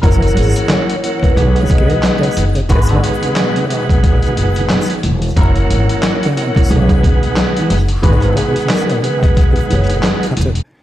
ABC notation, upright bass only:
X:1
M:4/4
L:1/16
Q:"Swing 16ths" 1/4=90
K:G#m
V:1 name="Upright bass" clef=bass
F,,,2 G,,, z4 A,,, B,,,2 B,,,2 z2 F,,,2 | G,,,2 z4 z B,,,3 F,,,2 z2 E,,,2 | F,,,2 G,,, z4 A,,, B,,,2 B,,,2 z2 F,,,2 | G,,,2 z4 z B,,,3 F,,,2 z2 E,,,2 |]